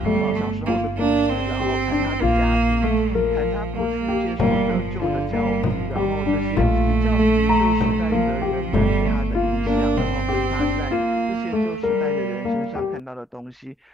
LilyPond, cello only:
\new Staff \with { instrumentName = "Cello" } { \time 7/8 \key g \minor \tempo 4 = 97 g8 a8 bes8 d'8 c'4. | bes4 a8 f4 bes4 | g8 f8 d8 g8 f8 g4 | a2~ a8 f4 |
g8 a8 bes8 d'8 c'4. | bes4 a8 g4. r8 | }